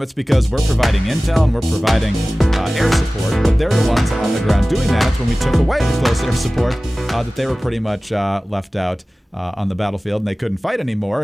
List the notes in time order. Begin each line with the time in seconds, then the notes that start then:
0.32 A1, kick, closed hi-hat
0.45 closed hi-hat
0.58 A1, open hi-hat
0.71 A1, closed hi-hat
0.84 A1, kick, clap, closed hi-hat
1.10 A1, open hi-hat
1.23 A1, closed hi-hat
1.36 A2, kick, closed hi-hat
1.62 E2, open hi-hat
1.75 E2, closed hi-hat
1.88 A1, kick, clap, closed hi-hat
2.01 closed hi-hat
2.14 A1, open hi-hat
2.27 A1, closed hi-hat
2.40 A1 A2 C4 E4 A4 B4, kick, closed hi-hat
2.53 clap, closed hi-hat
2.66 A1, open hi-hat
2.80 A1 A2 C4 E4 A4 B4, open hi-hat
2.93 A1, kick, clap, closed hi-hat
3.05 closed hi-hat
3.18 A1, open hi-hat
3.32 A1 A2 C4 E4 A4 B4, kick, closed hi-hat
3.45 A1, kick, closed hi-hat
3.71 A2 C4 E4 A4 B4, open hi-hat
3.84 A1, closed hi-hat
3.97 A1, kick, clap, closed hi-hat
4.10 A2 C4 E4 A4 B4, closed hi-hat
4.23 A2, open hi-hat
4.36 A1, closed hi-hat
4.49 E1 E3 B3 E4 G4 B4, kick, closed hi-hat
4.62 closed hi-hat
4.75 E1, open hi-hat
4.88 E1 E3 B3 E4 G4 B4, closed hi-hat
5.01 E1, kick, clap, closed hi-hat
5.28 E1, open hi-hat
5.41 E1 E3 B3 E4 G4 B4, closed hi-hat
5.54 E2, kick, closed hi-hat
5.80 B1 E3 B3 E4 G4 B4, open hi-hat
5.93 B1, closed hi-hat
6.06 E1, kick, clap, closed hi-hat
6.19 E3 B3 E4 G4 B4, closed hi-hat
6.32 E1, open hi-hat
6.45 E1, closed hi-hat
6.58 B1 B2 B3 D4 F#4 B4, kick, closed hi-hat
6.71 clap, closed hi-hat
6.83 B1, open hi-hat
6.97 B1 B2 B3 D4 F#4 B4, open hi-hat
7.10 B1, kick, clap
7.23 closed hi-hat
7.36 B1, open hi-hat
7.49 B1 B2 B3 D4 F#4 B4, kick, closed hi-hat
7.62 B1, kick, closed hi-hat
7.88 B1, open hi-hat
8.01 F#1 B2 B3 D4 F#4 B4, closed hi-hat
8.14 B1, kick, clap, closed hi-hat
8.27 closed hi-hat
8.41 B1, open hi-hat
8.53 B1 B2 B3 D4 F#4 D5, closed hi-hat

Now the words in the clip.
It's because we're providing intel and we're providing uh, air support, but they're the ones on the ground doing that. It's when we took away the close air support uh, that they were pretty much uh, left out uh, on the battlefield and they couldn't fight anymore.